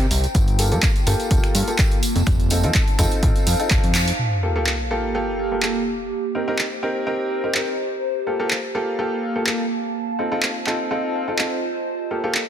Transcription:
Already playing: ambient pad D#4 C5 G5
0.11 analog synth bass C2, open hi-hat, tambourine
0.23 closed hi-hat, tambourine
0.35 analog synth bass G1, ambient pad F4, kick, closed hi-hat, tambourine
0.48 closed hi-hat, tambourine
0.59 upright piano A#3 F4 G4 A4, open hi-hat, tambourine
0.72 analog synth bass G2, upright piano A#3 F4 G4 A4, closed hi-hat, tambourine
0.83 ambient pad A#3, kick, clap, closed hi-hat, tambourine
0.96 closed hi-hat, tambourine
1.07 analog synth bass G1, upright piano A#3 F4 G4 A4, open hi-hat, tambourine
1.20 ambient pad A5, closed hi-hat, tambourine
1.31 analog synth bass F1, upright piano A#3 F4 G4 A4, kick, closed hi-hat, tambourine
1.44 finger snap, closed hi-hat, tambourine
1.55 analog synth bass G2, open hi-hat, tambourine
1.67 upright piano A#3 F4 G4 A4, closed hi-hat, tambourine
1.79 upright piano A#3 F4 G4, kick, clap, closed hi-hat, tambourine
1.91 closed hi-hat, tambourine
2.03 open hi-hat, tambourine
2.16 analog synth bass F1, closed hi-hat, tambourine
2.26 analog synth bass F1, ambient pad D#4, finger snap, kick, closed hi-hat, tambourine
2.40 ambient pad F5, closed hi-hat, tambourine
2.48 upright piano C4 D#4 F4 A4, ambient pad C5, open hi-hat, tambourine
2.63 analog synth bass F2, upright piano C4 D#4 F4 A4, closed hi-hat, tambourine
2.74 kick, clap, closed hi-hat, tambourine
2.87 closed hi-hat, tambourine
2.99 analog synth bass F1, upright piano C4 D#4 F4 A4, finger snap, kick, open hi-hat, tambourine
3.11 closed hi-hat, tambourine
3.23 analog synth bass A1, upright piano C4 D#4 F4 A4, kick, closed hi-hat, tambourine
3.36 closed hi-hat, tambourine
3.47 analog synth bass F2, open hi-hat, tambourine
3.60 upright piano C4 D#4 F4 A4, closed hi-hat, tambourine
3.70 analog synth bass F1, upright piano C4 F4, kick, clap, closed hi-hat, tambourine
3.84 analog synth bass F2, closed hi-hat, tambourine
3.95 clap, open hi-hat, tambourine
4.08 open hi-hat, tambourine
4.19 ambient pad G4, sub drop
4.30 ambient pad A#3
4.43 upright piano A#3 F4 G4 A4
4.56 upright piano A#3 F4 G4 A4
4.67 clap
4.91 upright piano A#3 F4 G4 A4
5.15 upright piano A#3 F4 G4 A4
5.52 upright piano A#3 F4 G4 A4
5.63 upright piano A#3 F4 G4 A4, clap
6.00 ambient pad C5
6.35 upright piano C4 D#4 G4 A#4
6.48 upright piano C4 D#4 G4 A#4
6.59 clap
6.83 upright piano C4 D#4 G4 A#4
7.07 upright piano C4 D#4 G4 A#4
7.44 upright piano C4 D#4 G4 A#4
7.55 upright piano C4 D#4 G4 A#4, clap
8.27 upright piano A#3 F4 G4 A4
8.40 upright piano A#3 F4 G4 A4, ambient pad A#3
8.51 clap
8.75 upright piano A#3 F4 G4 A4
8.90 ambient pad F5 A5
8.99 upright piano A#3 F4 G4 A4
9.36 upright piano A#3 F4 G4 A4
9.47 upright piano A#3 F4 G4 A4, clap
9.95 ambient pad F4
10.03 ambient pad C5
10.19 upright piano C4 D#4 F4 A4
10.32 upright piano C4 D#4 F4 A4, ambient pad D#5
10.43 clap
10.67 upright piano C4 D#4 F4 A4, clap
10.91 upright piano C4 D#4 F4 A4
11.28 upright piano C4 D#4 F4 A4
11.39 upright piano C4 D#4 F4 A4, clap
11.87 ambient pad G4
12.08 ambient pad A#3, upright piano A#3 F4 G4 A4
12.24 upright piano A#3 F4 G4 A4
12.35 clap

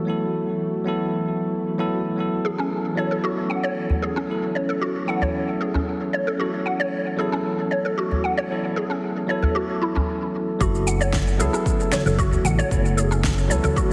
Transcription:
Already playing: ambient pad E3 A3 F#4, tine electric piano F#3 B3 E4 A4
0.05 tine electric piano F#3 B3 E4
0.10 tine electric piano A4
0.85 tine electric piano F#3 B3 E4 A4
1.78 tine electric piano F#3 B3 E4 A4
2.16 tine electric piano F#3 B3 E4, ambient pad C#4
2.20 tine electric piano A4
2.45 synth pluck G#4
2.58 synth pluck C#4
2.95 tine electric piano F#3 B3 E4 A4, synth pluck C#5
3.11 synth pluck A4
3.24 synth pluck F#4
3.50 synth pluck F#5
3.63 synth pluck C#5
3.90 udu
4.02 synth pluck G#4
4.16 synth pluck C#4
4.27 tine electric piano F#3 B3 E4
4.31 tine electric piano A4
4.55 synth pluck C#5
4.69 synth pluck A4
4.81 synth pluck F#4
5.06 tine electric piano F#3 B3 E4 A4, synth pluck F#5
5.22 synth pluck C#5, udu
5.61 synth pluck G#4
5.74 synth pluck C#4, udu
6.13 synth pluck C#5
6.27 synth pluck A4
6.37 tine electric piano F#3 B3 E4 A4, synth pluck F#4
6.66 synth pluck F#5
6.80 synth pluck C#5
7.17 tine electric piano F#3 B3 E4, synth pluck G#4
7.21 tine electric piano A4
7.32 synth pluck C#4
7.71 synth pluck C#5
7.85 synth pluck A4
7.98 synth pluck F#4
8.11 udu
8.24 synth pluck F#5
8.37 synth pluck C#5
8.48 tine electric piano F#3 B3 E4 A4
8.76 synth pluck G#4
8.90 synth pluck C#4
9.27 tine electric piano F#3 B3 E4 A4, synth pluck C#5
9.42 synth pluck A4, udu
9.55 synth pluck F#4
9.82 synth pluck E4
9.95 synth pluck C#4, udu
10.59 analog synth bass F#1, ambient pad E3 A3 F#4, tine electric piano F#3 B3 E4 A4, synth pluck F#4, kick, shaker
10.75 shaker
10.87 synth pluck F#5, shaker
11.01 synth pluck C#5, shaker
11.13 kick, snare, shaker
11.28 shaker
11.38 analog synth bass C#2, tine electric piano F#3 B3 E4 A4, synth pluck G#4, shaker
11.53 synth pluck C#4, shaker
11.66 kick, shaker
11.80 shaker
11.92 synth pluck C#5, snare, low conga, shaker
12.06 analog synth bass F#1, synth pluck A4, shaker
12.18 synth pluck F#4, kick, shaker
12.31 udu, shaker
12.45 analog synth bass A1, synth pluck F#5, low conga, shaker
12.59 synth pluck C#5, shaker
12.69 analog synth bass F#1, tine electric piano F#3 B3 E4 A4, kick, shaker
12.86 shaker
12.97 synth pluck G#4, shaker
13.11 synth pluck C#4, shaker
13.24 kick, snare, shaker
13.38 shaker
13.48 analog synth bass C#2, tine electric piano F#3 B3 E4, synth pluck C#5, shaker
13.52 tine electric piano A4
13.63 synth pluck A4, low conga, udu, shaker
13.76 synth pluck F#4, kick, shaker

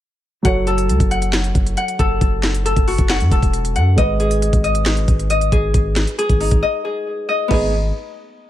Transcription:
0.43 808-style bass F#1, grand piano F#3 F#4 A4 C#5, harp F#5, kick, closed hi-hat
0.67 harp A4, closed hi-hat
0.78 closed hi-hat
0.89 808-style bass C#2, closed hi-hat
1.00 808-style bass F#1, kick, closed hi-hat
1.11 harp F#5, closed hi-hat
1.22 closed hi-hat
1.33 snare, clap, closed hi-hat
1.44 closed hi-hat
1.55 808-style bass F#1, kick, closed hi-hat
1.67 closed hi-hat
1.77 harp F#5, closed hi-hat
1.88 closed hi-hat
1.99 808-style bass F#1, harp A4, kick, closed hi-hat
2.21 808-style bass F#1, kick, closed hi-hat
2.43 snare, clap, closed hi-hat
2.54 closed hi-hat
2.65 harp A4, closed hi-hat
2.76 808-style bass F#1, kick, closed hi-hat
2.88 harp F#4, open hi-hat
2.98 808-style bass F#1, kick, closed hi-hat
3.09 harp F#5, snare, clap, closed hi-hat
3.20 808-style bass F#2, closed hi-hat
3.31 808-style bass E1, harp A4, kick, closed hi-hat
3.43 kick, closed hi-hat
3.53 closed hi-hat
3.65 closed hi-hat
3.76 808-style bass F#2, harp F#5, closed hi-hat
3.96 808-style bass G#1, grand piano G#3 G#4 B4 D#5, harp D#5, kick, closed hi-hat
4.20 harp G#4, closed hi-hat
4.31 closed hi-hat
4.42 closed hi-hat
4.53 808-style bass G#1, kick, closed hi-hat
4.64 harp D#5, closed hi-hat
4.75 closed hi-hat
4.86 snare, clap, closed hi-hat
4.97 closed hi-hat
5.08 808-style bass G#1, kick, closed hi-hat
5.19 closed hi-hat
5.30 harp D#5, closed hi-hat
5.41 closed hi-hat
5.52 808-style bass G#1, harp G#4, kick, closed hi-hat
5.74 808-style bass G#1, kick, closed hi-hat
5.96 snare, clap, closed hi-hat
6.07 closed hi-hat
6.18 harp G#4, closed hi-hat
6.29 808-style bass G#1, kick, closed hi-hat
6.40 harp D#4, open hi-hat
6.51 808-style bass G#1, kick, closed hi-hat
6.63 harp D#5
6.85 harp G#4
7.29 harp D#5
7.48 808-style bass G#1, grand piano G#3 G#4 B4 D#5, harp B3 D#4, kick, crash
7.53 harp G#4

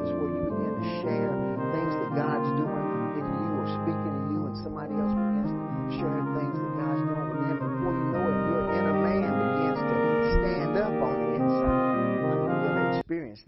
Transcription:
Already playing: tuba F2, euphonium D4, trumpet D5
0.50 tuba G2, euphonium A3, trumpet C5
0.76 tuba A2, euphonium F3
1.03 tuba A#2, euphonium G3, trumpet A#4
1.30 tuba C3
1.56 tuba C3, euphonium D#3, flugelhorn D#4, trumpet C5
1.83 tuba D#3
2.10 tuba C#3, euphonium A#3, flugelhorn F4, trumpet G4
2.37 tuba C#3, trumpet F4
2.65 tuba D#3, euphonium G3, flugelhorn D#4, trumpet G4
2.93 tuba A#2
3.21 tuba G#2, euphonium F3, flugelhorn C4, trumpet G#4
3.50 euphonium D#3
3.77 euphonium D#3
4.34 euphonium F3
4.61 euphonium D#3
4.88 tuba G#3, flugelhorn C4, trumpet G#4
5.17 trumpet F4
5.44 tuba D#3, flugelhorn D#4, trumpet G4
5.71 tuba C3
5.98 tuba C#3, flugelhorn F4, trumpet G#4
6.26 trumpet A#4
6.52 tuba D#3, flugelhorn D#4, trumpet C5
6.79 trumpet C#5
7.07 trumpet D#5
7.33 tuba C#3, trumpet A#4
7.60 tuba C3, flugelhorn D#4, trumpet C5
7.68 trumpet C#5
7.74 trumpet C5
8.14 tuba G2, euphonium G3, trumpet A#4, flugelhorn D#5
8.40 tuba F2
8.67 tuba G2, flugelhorn A#4, trumpet D#5
8.93 flugelhorn G4
9.21 tuba G#2, euphonium C4, flugelhorn G#4, trumpet F5
9.48 tuba C3
9.75 tuba D3, euphonium A#3, flugelhorn A#4, trumpet D5
10.03 tuba D#3
10.30 tuba F3, euphonium A#3, trumpet D5
10.57 tuba D3, flugelhorn G#4
10.84 tuba D#3, euphonium A#3, flugelhorn G4
11.38 tuba C3, euphonium C4, flugelhorn G4, trumpet D#5
11.65 tuba C3, flugelhorn F4
11.93 tuba A#2, euphonium G3, flugelhorn G4
12.20 tuba C3, euphonium D#3
12.47 tuba D3, euphonium F3, flugelhorn G#4, trumpet F5
12.74 tuba C3, flugelhorn A#4

